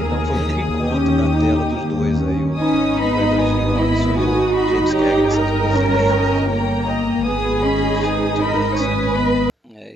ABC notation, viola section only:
X:1
M:3/4
L:1/8
Q:1/4=77
K:G#m
V:1 name="Viola section"
[A,A]2 C D A, C | C B,3 D2- | D2 C2 A,2 | B, C D2 C B, |]